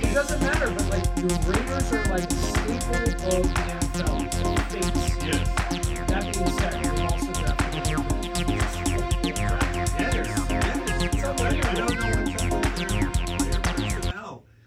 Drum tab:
CC |x---------------|----------------|----------------|----------------|
HH |xxoxxxoxxxoxxxox|xxoxxxoxxxoxxxox|xxoxxxoxxxoxxxox|xxoxxxoxxxoxxxox|
CP |----x-------x---|----x-------x---|----x-------x---|----x-------x---|
CG |o--o--o--o--o--o|--o--o--o--o--o-|-o--o--o--o--o--|o--o--o--o--o--o|
BD |o---o---o--oo-o-|o---o---o--oo-o-|o---o---o--oo-o-|o---o---o--oo-o-|

CC |----------------|----------------|----------------|
HH |xxoxxxoxxxoxxxox|xxoxxxoxxxoxxxox|xxoxxxoxxxoxxxox|
CP |----x-------x---|----x-------x---|----x-------x---|
CG |o--o--o--o--o--o|--o--o--o--o--o-|-o--o--o--o--o--|
BD |o---o---o--oo-o-|o---o---o--oo-o-|o---o---o--oo-o-|